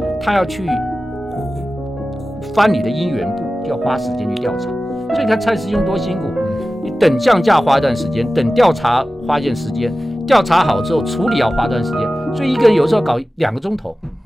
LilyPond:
<<
  \new Staff \with { instrumentName = "Grand piano" } { \time 4/4 \key ees \minor \tempo 4 = 93 ees''4 ges''4 f''4 des''4 | ees''4 f''4 dis''4 b'4 | e''4 des''4 c''4 d''4 | d''4 ees''2~ ees''8 r8 |
<ees'' ees'''>4 <f'' f'''>4 <ees'' ees'''>4 <bes' bes''>4 | }
  \new Staff \with { instrumentName = "Grand piano" } { \time 4/4 \key ees \minor \tuplet 3/2 { ces,8 aes8 ees'8 ces8 ees'8 aes'8 des,8 aes8 des'8 aes,8 des'8 aes'8 } | \tuplet 3/2 { bes,8 ges8 des'8 bes8 des'8 bes'8 b,8 b8 fis'8 fis8 fis'8 b8 } | \tuplet 3/2 { gis,8 gis8 b8 e8 b8 e'8 a,8 fis8 <c' ees'>8 bes,8 bes8 <bes aes'>8 } | \tuplet 3/2 { ees,8 ees8 bes8 bes,8 bes8 ges'8 bes,8 ees8 bes8 bes,8 bes8 ges'8 } |
ees,8 <ees bes ges'>4 <ees bes ges'>8 bes,8 <ees bes ges'>4 <ees bes ges'>8 | }
>>